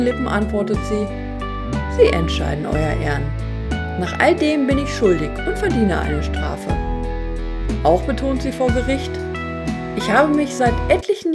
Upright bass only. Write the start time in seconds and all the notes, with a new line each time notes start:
Already playing: D2
0.74 G1
1.73 D2
2.72 A1
3.72 E2
4.71 G1
5.71 D2
6.70 E1
7.70 B1
8.68 E2
9.68 B1
10.67 E2